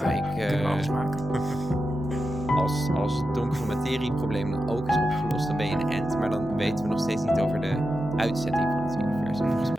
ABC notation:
X:1
M:12/8
L:1/8
Q:3/8=49
K:Ephr
V:1 name="Grand piano"
g6 b6 | ^g6 e3 g2 z |]
V:2 name="Grand piano"
G,,, D, [B,G] [B,G] D,, [B,G] D, D,, [B,G] [B,G] D, [B,G] | ^G,,, D, [B,E] [B,E] ^G,, [B,E] G,,, D, [B,E] [B,E] G,, [B,E] |]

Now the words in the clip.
Nou, ik, kunnen we alles maken. als, als het donkere materieprobleem dan ook is opgelost, dan ben je Ja. een end. Maar dan weten we nog steeds niet over de uitzetting van het universum, volgens Mhm.